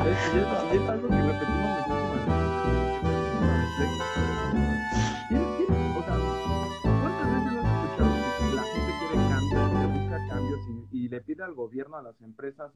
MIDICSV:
0, 0, Header, 1, 6, 480
1, 0, Start_track
1, 0, Key_signature, 1, "major"
1, 0, Tempo, 383387
1, 1383, Time_signature, 3, 2, 24, 8
1, 15447, End_track
2, 0, Start_track
2, 0, Title_t, "Violin"
2, 0, Program_c, 0, 40
2, 0, Note_on_c, 0, 76, 87
2, 890, Note_on_c, 0, 74, 67
2, 909, Note_off_c, 0, 76, 0
2, 1357, Note_off_c, 0, 74, 0
2, 1364, Note_on_c, 0, 81, 93
2, 2838, Note_on_c, 0, 79, 90
2, 2857, Note_off_c, 0, 81, 0
2, 4264, Note_off_c, 0, 79, 0
2, 4272, Note_on_c, 0, 83, 110
2, 5639, Note_off_c, 0, 83, 0
2, 5684, Note_on_c, 0, 81, 107
2, 6838, Note_off_c, 0, 81, 0
2, 7133, Note_on_c, 0, 79, 91
2, 7582, Note_off_c, 0, 79, 0
2, 7633, Note_on_c, 0, 83, 108
2, 8574, Note_on_c, 0, 81, 105
2, 8593, Note_off_c, 0, 83, 0
2, 9992, Note_off_c, 0, 81, 0
2, 9999, Note_on_c, 0, 83, 120
2, 10954, Note_on_c, 0, 84, 110
2, 10973, Note_off_c, 0, 83, 0
2, 11426, Note_off_c, 0, 84, 0
2, 11434, Note_on_c, 0, 83, 109
2, 11905, Note_on_c, 0, 81, 101
2, 11924, Note_off_c, 0, 83, 0
2, 12374, Note_off_c, 0, 81, 0
2, 12382, Note_on_c, 0, 79, 90
2, 12621, Note_off_c, 0, 79, 0
2, 12649, Note_on_c, 0, 81, 83
2, 12877, Note_off_c, 0, 81, 0
2, 12889, Note_on_c, 0, 83, 72
2, 13118, Note_off_c, 0, 83, 0
2, 15447, End_track
3, 0, Start_track
3, 0, Title_t, "Bandoneon"
3, 0, Program_c, 1, 23
3, 0, Note_on_c, 1, 71, 70
3, 0, Note_on_c, 1, 74, 69
3, 0, Note_on_c, 1, 79, 99
3, 1107, Note_off_c, 1, 79, 0
3, 1112, Note_off_c, 1, 74, 0
3, 1116, Note_off_c, 1, 71, 0
3, 1389, Note_on_c, 1, 79, 99
3, 1400, Note_on_c, 1, 74, 70
3, 2305, Note_off_c, 1, 79, 0
3, 2311, Note_off_c, 1, 74, 0
3, 2369, Note_on_c, 1, 78, 105
3, 2373, Note_on_c, 1, 69, 69
3, 2374, Note_on_c, 1, 74, 74
3, 2810, Note_off_c, 1, 78, 0
3, 2812, Note_off_c, 1, 69, 0
3, 2813, Note_off_c, 1, 74, 0
3, 2861, Note_on_c, 1, 71, 73
3, 2863, Note_on_c, 1, 67, 80
3, 2864, Note_on_c, 1, 76, 109
3, 3755, Note_off_c, 1, 71, 0
3, 3756, Note_off_c, 1, 67, 0
3, 3757, Note_off_c, 1, 76, 0
3, 3806, Note_on_c, 1, 74, 104
3, 3813, Note_on_c, 1, 71, 70
3, 3818, Note_on_c, 1, 67, 67
3, 4245, Note_off_c, 1, 71, 0
3, 4248, Note_off_c, 1, 67, 0
3, 4279, Note_on_c, 1, 81, 113
3, 4284, Note_on_c, 1, 72, 74
3, 4288, Note_off_c, 1, 74, 0
3, 4758, Note_off_c, 1, 81, 0
3, 4759, Note_on_c, 1, 79, 101
3, 4860, Note_off_c, 1, 79, 0
3, 4934, Note_off_c, 1, 72, 0
3, 4999, Note_on_c, 1, 78, 114
3, 5001, Note_on_c, 1, 72, 74
3, 5005, Note_on_c, 1, 69, 83
3, 5429, Note_off_c, 1, 78, 0
3, 5474, Note_on_c, 1, 76, 102
3, 5575, Note_off_c, 1, 76, 0
3, 5651, Note_off_c, 1, 72, 0
3, 5653, Note_off_c, 1, 69, 0
3, 5701, Note_on_c, 1, 81, 104
3, 5705, Note_on_c, 1, 78, 76
3, 6172, Note_off_c, 1, 78, 0
3, 6187, Note_off_c, 1, 81, 0
3, 6190, Note_on_c, 1, 78, 98
3, 6412, Note_off_c, 1, 78, 0
3, 6431, Note_on_c, 1, 78, 92
3, 6667, Note_off_c, 1, 78, 0
3, 6683, Note_on_c, 1, 71, 67
3, 6685, Note_on_c, 1, 66, 67
3, 6685, Note_on_c, 1, 74, 91
3, 7005, Note_off_c, 1, 74, 0
3, 7116, Note_off_c, 1, 71, 0
3, 7118, Note_off_c, 1, 66, 0
3, 7154, Note_on_c, 1, 78, 98
3, 7159, Note_on_c, 1, 71, 62
3, 7481, Note_off_c, 1, 78, 0
3, 7522, Note_on_c, 1, 76, 91
3, 7617, Note_off_c, 1, 71, 0
3, 7619, Note_off_c, 1, 76, 0
3, 7632, Note_on_c, 1, 67, 64
3, 7636, Note_on_c, 1, 71, 69
3, 7637, Note_on_c, 1, 76, 96
3, 8076, Note_off_c, 1, 76, 0
3, 8135, Note_on_c, 1, 74, 84
3, 8297, Note_off_c, 1, 67, 0
3, 8299, Note_off_c, 1, 71, 0
3, 8342, Note_off_c, 1, 74, 0
3, 8379, Note_on_c, 1, 74, 101
3, 8478, Note_off_c, 1, 74, 0
3, 8585, Note_on_c, 1, 67, 71
3, 8588, Note_on_c, 1, 64, 66
3, 8599, Note_on_c, 1, 73, 90
3, 9037, Note_off_c, 1, 73, 0
3, 9094, Note_on_c, 1, 69, 89
3, 9130, Note_on_c, 1, 71, 70
3, 9133, Note_off_c, 1, 69, 0
3, 9185, Note_off_c, 1, 71, 0
3, 9217, Note_on_c, 1, 69, 86
3, 9252, Note_off_c, 1, 67, 0
3, 9254, Note_off_c, 1, 64, 0
3, 9311, Note_off_c, 1, 69, 0
3, 9335, Note_on_c, 1, 76, 95
3, 9435, Note_off_c, 1, 76, 0
3, 9555, Note_on_c, 1, 64, 67
3, 9564, Note_on_c, 1, 67, 69
3, 9566, Note_on_c, 1, 73, 95
3, 9991, Note_off_c, 1, 64, 0
3, 9996, Note_off_c, 1, 67, 0
3, 9997, Note_off_c, 1, 73, 0
3, 10037, Note_on_c, 1, 71, 80
3, 10037, Note_on_c, 1, 74, 69
3, 10051, Note_on_c, 1, 79, 104
3, 10477, Note_off_c, 1, 79, 0
3, 10543, Note_on_c, 1, 78, 104
3, 10639, Note_off_c, 1, 78, 0
3, 10691, Note_off_c, 1, 71, 0
3, 10691, Note_off_c, 1, 74, 0
3, 10772, Note_on_c, 1, 69, 76
3, 10787, Note_on_c, 1, 76, 96
3, 11246, Note_off_c, 1, 76, 0
3, 11257, Note_on_c, 1, 74, 94
3, 11415, Note_off_c, 1, 69, 0
3, 11449, Note_off_c, 1, 74, 0
3, 11467, Note_on_c, 1, 67, 90
3, 11468, Note_on_c, 1, 74, 92
3, 11475, Note_on_c, 1, 71, 95
3, 11611, Note_off_c, 1, 67, 0
3, 11611, Note_off_c, 1, 74, 0
3, 11615, Note_off_c, 1, 71, 0
3, 11954, Note_on_c, 1, 71, 101
3, 11956, Note_on_c, 1, 67, 99
3, 11964, Note_on_c, 1, 74, 95
3, 12097, Note_off_c, 1, 71, 0
3, 12098, Note_off_c, 1, 67, 0
3, 12103, Note_off_c, 1, 74, 0
3, 12192, Note_on_c, 1, 74, 89
3, 12194, Note_on_c, 1, 71, 89
3, 12196, Note_on_c, 1, 67, 95
3, 12337, Note_off_c, 1, 74, 0
3, 12338, Note_off_c, 1, 71, 0
3, 12340, Note_off_c, 1, 67, 0
3, 15447, End_track
4, 0, Start_track
4, 0, Title_t, "Flute"
4, 0, Program_c, 2, 73
4, 178, Note_on_c, 2, 71, 94
4, 624, Note_off_c, 2, 71, 0
4, 645, Note_on_c, 2, 69, 73
4, 876, Note_off_c, 2, 69, 0
4, 896, Note_on_c, 2, 67, 65
4, 1349, Note_off_c, 2, 67, 0
4, 11906, Note_on_c, 2, 74, 95
4, 12157, Note_on_c, 2, 71, 87
4, 12176, Note_off_c, 2, 74, 0
4, 12395, Note_on_c, 2, 67, 77
4, 12413, Note_off_c, 2, 71, 0
4, 12889, Note_off_c, 2, 67, 0
4, 12908, Note_on_c, 2, 71, 75
4, 13128, Note_off_c, 2, 71, 0
4, 15447, End_track
5, 0, Start_track
5, 0, Title_t, "Upright piano"
5, 0, Program_c, 3, 0
5, 0, Note_on_c, 3, 31, 78
5, 0, Note_on_c, 3, 43, 81
5, 0, Note_on_c, 3, 50, 67
5, 0, Note_on_c, 3, 55, 59
5, 0, Note_on_c, 3, 59, 63
5, 0, Note_on_c, 3, 66, 72
5, 136, Note_off_c, 3, 31, 0
5, 137, Note_off_c, 3, 59, 0
5, 138, Note_off_c, 3, 43, 0
5, 138, Note_off_c, 3, 50, 0
5, 138, Note_off_c, 3, 55, 0
5, 139, Note_off_c, 3, 66, 0
5, 396, Note_on_c, 3, 50, 51
5, 401, Note_on_c, 3, 38, 50
5, 403, Note_on_c, 3, 55, 39
5, 404, Note_on_c, 3, 59, 43
5, 407, Note_on_c, 3, 66, 51
5, 610, Note_off_c, 3, 38, 0
5, 611, Note_off_c, 3, 55, 0
5, 612, Note_off_c, 3, 50, 0
5, 612, Note_off_c, 3, 59, 0
5, 613, Note_off_c, 3, 66, 0
5, 884, Note_on_c, 3, 50, 40
5, 886, Note_on_c, 3, 31, 46
5, 887, Note_on_c, 3, 55, 39
5, 891, Note_on_c, 3, 59, 36
5, 892, Note_on_c, 3, 43, 43
5, 897, Note_on_c, 3, 66, 43
5, 1095, Note_off_c, 3, 50, 0
5, 1096, Note_off_c, 3, 31, 0
5, 1097, Note_off_c, 3, 55, 0
5, 1098, Note_off_c, 3, 59, 0
5, 1099, Note_off_c, 3, 43, 0
5, 1101, Note_off_c, 3, 66, 0
5, 1354, Note_on_c, 3, 50, 76
5, 1359, Note_on_c, 3, 57, 67
5, 1361, Note_on_c, 3, 31, 91
5, 1363, Note_on_c, 3, 55, 66
5, 1363, Note_on_c, 3, 67, 87
5, 1366, Note_on_c, 3, 43, 93
5, 1573, Note_off_c, 3, 50, 0
5, 1575, Note_off_c, 3, 57, 0
5, 1576, Note_off_c, 3, 31, 0
5, 1578, Note_off_c, 3, 55, 0
5, 1578, Note_off_c, 3, 67, 0
5, 1579, Note_off_c, 3, 43, 0
5, 1839, Note_on_c, 3, 55, 45
5, 1844, Note_on_c, 3, 50, 61
5, 1848, Note_on_c, 3, 57, 47
5, 1849, Note_on_c, 3, 38, 59
5, 1853, Note_on_c, 3, 67, 54
5, 2057, Note_off_c, 3, 55, 0
5, 2061, Note_off_c, 3, 57, 0
5, 2062, Note_off_c, 3, 38, 0
5, 2062, Note_off_c, 3, 50, 0
5, 2064, Note_off_c, 3, 67, 0
5, 2319, Note_on_c, 3, 50, 48
5, 2326, Note_on_c, 3, 55, 41
5, 2328, Note_on_c, 3, 31, 53
5, 2329, Note_on_c, 3, 57, 45
5, 2334, Note_on_c, 3, 43, 58
5, 2337, Note_on_c, 3, 67, 48
5, 2539, Note_off_c, 3, 50, 0
5, 2542, Note_off_c, 3, 55, 0
5, 2543, Note_off_c, 3, 31, 0
5, 2544, Note_off_c, 3, 57, 0
5, 2546, Note_off_c, 3, 43, 0
5, 2548, Note_off_c, 3, 67, 0
5, 2623, Note_on_c, 3, 37, 55
5, 2695, Note_on_c, 3, 38, 61
5, 2699, Note_off_c, 3, 37, 0
5, 2756, Note_on_c, 3, 39, 72
5, 2765, Note_off_c, 3, 38, 0
5, 2825, Note_off_c, 3, 39, 0
5, 2836, Note_on_c, 3, 59, 66
5, 2837, Note_on_c, 3, 52, 88
5, 2837, Note_on_c, 3, 67, 89
5, 2840, Note_on_c, 3, 40, 89
5, 2845, Note_on_c, 3, 62, 66
5, 3037, Note_off_c, 3, 59, 0
5, 3037, Note_off_c, 3, 67, 0
5, 3039, Note_off_c, 3, 40, 0
5, 3039, Note_off_c, 3, 52, 0
5, 3041, Note_off_c, 3, 62, 0
5, 3303, Note_on_c, 3, 47, 58
5, 3303, Note_on_c, 3, 52, 52
5, 3304, Note_on_c, 3, 59, 46
5, 3305, Note_on_c, 3, 35, 59
5, 3305, Note_on_c, 3, 62, 50
5, 3309, Note_on_c, 3, 67, 57
5, 3509, Note_off_c, 3, 47, 0
5, 3509, Note_off_c, 3, 52, 0
5, 3510, Note_off_c, 3, 35, 0
5, 3510, Note_off_c, 3, 59, 0
5, 3510, Note_off_c, 3, 62, 0
5, 3512, Note_off_c, 3, 67, 0
5, 3778, Note_on_c, 3, 40, 53
5, 3783, Note_on_c, 3, 52, 55
5, 3783, Note_on_c, 3, 59, 44
5, 3785, Note_on_c, 3, 62, 43
5, 3787, Note_on_c, 3, 67, 52
5, 3985, Note_off_c, 3, 40, 0
5, 3988, Note_off_c, 3, 52, 0
5, 3988, Note_off_c, 3, 59, 0
5, 3989, Note_off_c, 3, 62, 0
5, 3990, Note_off_c, 3, 67, 0
5, 4086, Note_on_c, 3, 37, 54
5, 4147, Note_off_c, 3, 37, 0
5, 4167, Note_on_c, 3, 38, 67
5, 4203, Note_on_c, 3, 39, 78
5, 4217, Note_off_c, 3, 38, 0
5, 4265, Note_off_c, 3, 39, 0
5, 4268, Note_on_c, 3, 52, 94
5, 4269, Note_on_c, 3, 57, 74
5, 4271, Note_on_c, 3, 67, 85
5, 4276, Note_on_c, 3, 60, 72
5, 4277, Note_on_c, 3, 40, 93
5, 4466, Note_off_c, 3, 52, 0
5, 4466, Note_off_c, 3, 57, 0
5, 4467, Note_off_c, 3, 67, 0
5, 4470, Note_off_c, 3, 40, 0
5, 4470, Note_off_c, 3, 60, 0
5, 4728, Note_on_c, 3, 60, 46
5, 4730, Note_on_c, 3, 52, 57
5, 4732, Note_on_c, 3, 57, 49
5, 4733, Note_on_c, 3, 67, 57
5, 4736, Note_on_c, 3, 40, 63
5, 4932, Note_off_c, 3, 60, 0
5, 4933, Note_off_c, 3, 52, 0
5, 4933, Note_off_c, 3, 57, 0
5, 4934, Note_off_c, 3, 67, 0
5, 4936, Note_off_c, 3, 40, 0
5, 5203, Note_on_c, 3, 52, 57
5, 5207, Note_on_c, 3, 60, 44
5, 5209, Note_on_c, 3, 57, 44
5, 5213, Note_on_c, 3, 40, 55
5, 5218, Note_on_c, 3, 67, 53
5, 5407, Note_off_c, 3, 52, 0
5, 5409, Note_off_c, 3, 60, 0
5, 5410, Note_off_c, 3, 57, 0
5, 5412, Note_off_c, 3, 40, 0
5, 5414, Note_off_c, 3, 67, 0
5, 5508, Note_on_c, 3, 35, 57
5, 5562, Note_on_c, 3, 36, 60
5, 5567, Note_off_c, 3, 35, 0
5, 5618, Note_on_c, 3, 37, 80
5, 5624, Note_off_c, 3, 36, 0
5, 5665, Note_on_c, 3, 50, 86
5, 5669, Note_on_c, 3, 38, 89
5, 5669, Note_on_c, 3, 57, 74
5, 5680, Note_on_c, 3, 59, 65
5, 5680, Note_on_c, 3, 66, 88
5, 5682, Note_off_c, 3, 37, 0
5, 5878, Note_off_c, 3, 38, 0
5, 5878, Note_off_c, 3, 57, 0
5, 5879, Note_off_c, 3, 50, 0
5, 5884, Note_off_c, 3, 59, 0
5, 5884, Note_off_c, 3, 66, 0
5, 6154, Note_on_c, 3, 33, 60
5, 6160, Note_on_c, 3, 45, 59
5, 6160, Note_on_c, 3, 59, 44
5, 6162, Note_on_c, 3, 50, 53
5, 6162, Note_on_c, 3, 57, 47
5, 6172, Note_on_c, 3, 66, 57
5, 6362, Note_off_c, 3, 33, 0
5, 6365, Note_off_c, 3, 45, 0
5, 6365, Note_off_c, 3, 59, 0
5, 6366, Note_off_c, 3, 50, 0
5, 6366, Note_off_c, 3, 57, 0
5, 6371, Note_off_c, 3, 66, 0
5, 6633, Note_on_c, 3, 50, 54
5, 6639, Note_on_c, 3, 38, 49
5, 6639, Note_on_c, 3, 57, 38
5, 6640, Note_on_c, 3, 66, 51
5, 6646, Note_on_c, 3, 59, 41
5, 6847, Note_off_c, 3, 38, 0
5, 6847, Note_off_c, 3, 50, 0
5, 6847, Note_off_c, 3, 57, 0
5, 6847, Note_off_c, 3, 66, 0
5, 6850, Note_off_c, 3, 59, 0
5, 7113, Note_on_c, 3, 55, 62
5, 7113, Note_on_c, 3, 67, 83
5, 7115, Note_on_c, 3, 40, 88
5, 7115, Note_on_c, 3, 59, 66
5, 7117, Note_on_c, 3, 52, 87
5, 7325, Note_off_c, 3, 55, 0
5, 7325, Note_off_c, 3, 67, 0
5, 7326, Note_off_c, 3, 40, 0
5, 7326, Note_off_c, 3, 59, 0
5, 7328, Note_off_c, 3, 52, 0
5, 7612, Note_on_c, 3, 52, 50
5, 7615, Note_on_c, 3, 55, 44
5, 7618, Note_on_c, 3, 67, 54
5, 7620, Note_on_c, 3, 47, 59
5, 7623, Note_on_c, 3, 35, 62
5, 7624, Note_on_c, 3, 59, 44
5, 7817, Note_off_c, 3, 52, 0
5, 7818, Note_off_c, 3, 55, 0
5, 7819, Note_off_c, 3, 67, 0
5, 7820, Note_off_c, 3, 47, 0
5, 7822, Note_off_c, 3, 35, 0
5, 7823, Note_off_c, 3, 59, 0
5, 8072, Note_on_c, 3, 52, 49
5, 8077, Note_on_c, 3, 55, 43
5, 8079, Note_on_c, 3, 59, 42
5, 8081, Note_on_c, 3, 40, 55
5, 8083, Note_on_c, 3, 67, 49
5, 8290, Note_off_c, 3, 55, 0
5, 8291, Note_off_c, 3, 59, 0
5, 8292, Note_off_c, 3, 40, 0
5, 8293, Note_off_c, 3, 67, 0
5, 8294, Note_off_c, 3, 52, 0
5, 8562, Note_on_c, 3, 57, 72
5, 8566, Note_on_c, 3, 61, 70
5, 8567, Note_on_c, 3, 67, 86
5, 8568, Note_on_c, 3, 45, 88
5, 8570, Note_on_c, 3, 33, 86
5, 8570, Note_on_c, 3, 52, 74
5, 8772, Note_off_c, 3, 57, 0
5, 8774, Note_off_c, 3, 61, 0
5, 8775, Note_off_c, 3, 45, 0
5, 8775, Note_off_c, 3, 67, 0
5, 8776, Note_off_c, 3, 33, 0
5, 8776, Note_off_c, 3, 52, 0
5, 9049, Note_on_c, 3, 52, 49
5, 9051, Note_on_c, 3, 40, 62
5, 9051, Note_on_c, 3, 57, 46
5, 9054, Note_on_c, 3, 61, 47
5, 9054, Note_on_c, 3, 67, 57
5, 9056, Note_on_c, 3, 28, 60
5, 9256, Note_off_c, 3, 52, 0
5, 9257, Note_off_c, 3, 40, 0
5, 9257, Note_off_c, 3, 57, 0
5, 9258, Note_off_c, 3, 61, 0
5, 9258, Note_off_c, 3, 67, 0
5, 9259, Note_off_c, 3, 28, 0
5, 9538, Note_on_c, 3, 52, 48
5, 9542, Note_on_c, 3, 57, 45
5, 9544, Note_on_c, 3, 45, 59
5, 9549, Note_on_c, 3, 61, 45
5, 9551, Note_on_c, 3, 33, 55
5, 9554, Note_on_c, 3, 67, 50
5, 9740, Note_off_c, 3, 52, 0
5, 9742, Note_off_c, 3, 57, 0
5, 9743, Note_off_c, 3, 45, 0
5, 9745, Note_off_c, 3, 61, 0
5, 9746, Note_off_c, 3, 33, 0
5, 9748, Note_off_c, 3, 67, 0
5, 9998, Note_on_c, 3, 55, 68
5, 10003, Note_on_c, 3, 67, 90
5, 10004, Note_on_c, 3, 38, 101
5, 10004, Note_on_c, 3, 50, 98
5, 10004, Note_on_c, 3, 59, 77
5, 10207, Note_off_c, 3, 55, 0
5, 10209, Note_off_c, 3, 38, 0
5, 10209, Note_off_c, 3, 67, 0
5, 10210, Note_off_c, 3, 59, 0
5, 10211, Note_off_c, 3, 50, 0
5, 10498, Note_on_c, 3, 50, 59
5, 10499, Note_on_c, 3, 59, 50
5, 10503, Note_on_c, 3, 55, 49
5, 10509, Note_on_c, 3, 38, 65
5, 10513, Note_on_c, 3, 67, 61
5, 10695, Note_off_c, 3, 59, 0
5, 10696, Note_off_c, 3, 50, 0
5, 10698, Note_off_c, 3, 55, 0
5, 10701, Note_off_c, 3, 38, 0
5, 10703, Note_off_c, 3, 67, 0
5, 10962, Note_on_c, 3, 50, 55
5, 10964, Note_on_c, 3, 38, 52
5, 10969, Note_on_c, 3, 54, 45
5, 10972, Note_on_c, 3, 57, 42
5, 10972, Note_on_c, 3, 66, 52
5, 11164, Note_off_c, 3, 38, 0
5, 11167, Note_off_c, 3, 54, 0
5, 11168, Note_off_c, 3, 57, 0
5, 11168, Note_off_c, 3, 66, 0
5, 11170, Note_off_c, 3, 50, 0
5, 11430, Note_on_c, 3, 50, 103
5, 11432, Note_on_c, 3, 47, 98
5, 11432, Note_on_c, 3, 55, 99
5, 11588, Note_off_c, 3, 50, 0
5, 11589, Note_off_c, 3, 47, 0
5, 11589, Note_off_c, 3, 55, 0
5, 11912, Note_on_c, 3, 55, 99
5, 11916, Note_on_c, 3, 47, 95
5, 11923, Note_on_c, 3, 50, 94
5, 12072, Note_off_c, 3, 55, 0
5, 12074, Note_off_c, 3, 47, 0
5, 12078, Note_off_c, 3, 50, 0
5, 12159, Note_on_c, 3, 50, 94
5, 12165, Note_on_c, 3, 47, 94
5, 12169, Note_on_c, 3, 55, 101
5, 12318, Note_off_c, 3, 50, 0
5, 12321, Note_off_c, 3, 47, 0
5, 12324, Note_off_c, 3, 55, 0
5, 12904, Note_on_c, 3, 43, 59
5, 12907, Note_on_c, 3, 59, 50
5, 12909, Note_on_c, 3, 62, 52
5, 12918, Note_on_c, 3, 67, 58
5, 13103, Note_off_c, 3, 43, 0
5, 13104, Note_off_c, 3, 59, 0
5, 13106, Note_off_c, 3, 62, 0
5, 13110, Note_off_c, 3, 67, 0
5, 15447, End_track
6, 0, Start_track
6, 0, Title_t, "Double bass"
6, 0, Program_c, 4, 43
6, 0, Note_on_c, 4, 31, 96
6, 130, Note_off_c, 4, 31, 0
6, 409, Note_on_c, 4, 38, 52
6, 614, Note_off_c, 4, 38, 0
6, 897, Note_on_c, 4, 31, 52
6, 1101, Note_off_c, 4, 31, 0
6, 1378, Note_on_c, 4, 31, 96
6, 1585, Note_off_c, 4, 31, 0
6, 1874, Note_on_c, 4, 38, 58
6, 2075, Note_off_c, 4, 38, 0
6, 2358, Note_on_c, 4, 31, 56
6, 2558, Note_off_c, 4, 31, 0
6, 2598, Note_on_c, 4, 38, 55
6, 2837, Note_off_c, 4, 38, 0
6, 2845, Note_on_c, 4, 40, 100
6, 3041, Note_off_c, 4, 40, 0
6, 3320, Note_on_c, 4, 35, 66
6, 3518, Note_off_c, 4, 35, 0
6, 3802, Note_on_c, 4, 40, 60
6, 3997, Note_off_c, 4, 40, 0
6, 4039, Note_on_c, 4, 38, 60
6, 4264, Note_off_c, 4, 38, 0
6, 4271, Note_on_c, 4, 40, 113
6, 4467, Note_off_c, 4, 40, 0
6, 4744, Note_on_c, 4, 40, 62
6, 4939, Note_off_c, 4, 40, 0
6, 5214, Note_on_c, 4, 40, 59
6, 5412, Note_off_c, 4, 40, 0
6, 5452, Note_on_c, 4, 36, 58
6, 5670, Note_off_c, 4, 36, 0
6, 5677, Note_on_c, 4, 38, 100
6, 5882, Note_off_c, 4, 38, 0
6, 6167, Note_on_c, 4, 33, 60
6, 6368, Note_off_c, 4, 33, 0
6, 6656, Note_on_c, 4, 38, 58
6, 6855, Note_off_c, 4, 38, 0
6, 7132, Note_on_c, 4, 40, 94
6, 7334, Note_off_c, 4, 40, 0
6, 7623, Note_on_c, 4, 35, 57
6, 7822, Note_off_c, 4, 35, 0
6, 8107, Note_on_c, 4, 40, 59
6, 8305, Note_off_c, 4, 40, 0
6, 8573, Note_on_c, 4, 33, 98
6, 8778, Note_off_c, 4, 33, 0
6, 9066, Note_on_c, 4, 28, 57
6, 9264, Note_off_c, 4, 28, 0
6, 9545, Note_on_c, 4, 33, 67
6, 9743, Note_off_c, 4, 33, 0
6, 10015, Note_on_c, 4, 38, 107
6, 10215, Note_off_c, 4, 38, 0
6, 10502, Note_on_c, 4, 38, 64
6, 10697, Note_off_c, 4, 38, 0
6, 10984, Note_on_c, 4, 38, 59
6, 11175, Note_off_c, 4, 38, 0
6, 11450, Note_on_c, 4, 31, 102
6, 11625, Note_off_c, 4, 31, 0
6, 11936, Note_on_c, 4, 31, 94
6, 12110, Note_off_c, 4, 31, 0
6, 12181, Note_on_c, 4, 31, 92
6, 12355, Note_off_c, 4, 31, 0
6, 12918, Note_on_c, 4, 31, 57
6, 13110, Note_off_c, 4, 31, 0
6, 15447, End_track
0, 0, End_of_file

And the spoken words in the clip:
es, y, es, y, es, algo que repetimos muchísimo en mente. Tienes que ser punta de flecha, ¿sabes? ¿Quieres, quieres, o sea, ¿cuántas veces no has escuchado que la gente quiere cambios y que busca cambios y, y le pide al gobierno, a las empresas,